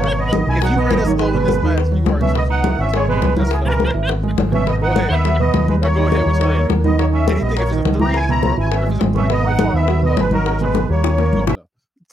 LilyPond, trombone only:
\new Staff \with { instrumentName = "Trombone" } { \time 4/4 \key gis \minor \tempo 4 = 207 ais8 b4 e'8 dis'8 b4 ais8 | gis2 r4. cis'8 | b8 dis'4 cis'8 gis8 gis4 fis8 | e8 e4 r2 cis'8 |
b8 dis'4 b4 b4 gis8 | ais2. r8 b8 | ais8 cis'4 b8 ais8 r4 g'8 | e'8 e'4 e'8 cis'8 r4 cis'8 |
b8 dis'4 b4 b8 gis8 fis8~ | fis8 gis4 ais2 cis'8 | }